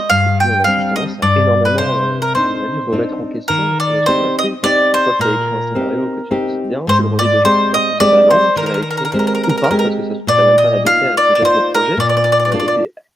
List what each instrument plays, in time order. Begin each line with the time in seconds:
Already playing: mandolin D#5
0.10 nylon-string guitar G2, mandolin F5
0.40 mandolin G5
0.64 nylon-string guitar G3 C4 D4, mandolin F5
0.96 mandolin D#5
1.22 nylon-string guitar G2, mandolin D5
1.65 mandolin B4
1.78 nylon-string guitar C3, mandolin C5
2.22 mandolin A#4
2.35 nylon-string guitar C4 D4 D#4, mandolin C5
2.92 nylon-string guitar C4 D4 D#4
3.48 nylon-string guitar D#3, mandolin A#4
3.80 mandolin D5
4.06 nylon-string guitar C4 D#4 G4, mandolin C5
4.39 mandolin D#5
4.63 nylon-string guitar C4 D#4 G4, mandolin D5
4.94 mandolin C5
5.19 nylon-string guitar A#2, mandolin A#4
5.75 nylon-string guitar C4 D#4 G4
6.31 nylon-string guitar C4 D#4 G4
6.87 nylon-string guitar G#2, mandolin C5
7.19 mandolin D5
7.45 nylon-string guitar G#3 C4 G4, mandolin C5
7.74 mandolin D#5
8.00 nylon-string guitar G#3 C4 G4, mandolin D5
8.31 mandolin C5
8.56 nylon-string guitar D#3, mandolin A#4
8.66 mandolin A#4
8.74 mandolin A#4
8.82 mandolin A#4
8.91 mandolin A#4
8.97 mandolin A#4
9.05 mandolin A#4
9.12 nylon-string guitar G#3 C4 G4, mandolin A#4
9.19 mandolin A#4
9.27 mandolin A#4
9.35 mandolin A#4
9.44 mandolin A#4
9.49 mandolin A#4
9.58 mandolin A#4
9.64 mandolin A#4
9.71 nylon-string guitar G#3 C4 G4, mandolin A#4
9.79 mandolin A#4
10.27 nylon-string guitar A#2, mandolin D5
10.58 mandolin D#5
10.85 nylon-string guitar A#3 D#4 F4, mandolin F5
11.17 mandolin D5
11.35 mandolin D5
11.42 nylon-string guitar A#3 D#4 F4, mandolin C5
11.75 mandolin A#4
11.97 nylon-string guitar A#2, mandolin D5
12.09 mandolin D5
12.17 mandolin D5
12.24 mandolin D5
12.32 mandolin D5
12.40 mandolin D5
12.45 mandolin D5
12.52 nylon-string guitar A#3 D4 F4, mandolin D5
12.60 mandolin D5
12.68 mandolin D5